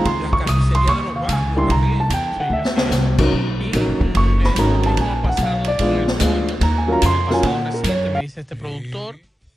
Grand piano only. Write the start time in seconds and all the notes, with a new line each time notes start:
0.06 C6
0.33 C#6
0.49 D#6
0.75 C6
0.89 C#6
1.16 F5
1.32 G#5
1.56 G3 A#3 D4 E4 C6
1.71 A#5
2.00 A5
2.14 G5
2.40 F#5
2.53 E5
3.19 F#3 A#3 C#4 D#4
3.75 F#3 A#3 C#4 D#4
4.17 C#6
4.45 B5
4.58 F#3 A#3 C#4 D#4 A#5
4.86 A5
5.01 G#5
5.29 F#5
5.43 F5
5.68 D5
5.80 G#3 B3 D4 F4
6.20 G#3 B3 D4 F4
6.63 A#5
6.78 G#5
6.88 F#3 A#3 C#4 F4
6.92 A#5
7.06 C6
7.30 F#3 A#3 C#4 F4 G#5
7.47 F#5
7.74 A#4
7.89 C#5
8.15 F5